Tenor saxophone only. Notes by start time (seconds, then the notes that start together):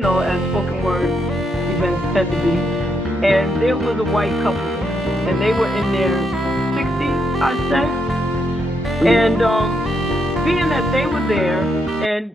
0.03 C4
0.73 C4
0.79 A#3
1.29 D4
1.80 F4
2.30 D4
2.56 D4
3.32 A#3
3.82 A#3
4.07 A#3
4.83 D4
5.26 F4
5.33 E4
5.83 G4
6.33 E4
6.72 E4
6.84 F4
7.34 G4
7.73 F4
8.10 F4
8.85 D4
9.36 F4
9.86 G4
10.36 F4
10.61 F4
11.12 E4
11.37 D#4
11.88 G4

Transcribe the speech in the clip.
know, as spoken word events tend to be. And there was a white couple there and they were in their 60s, I'd say. And um being that they were there and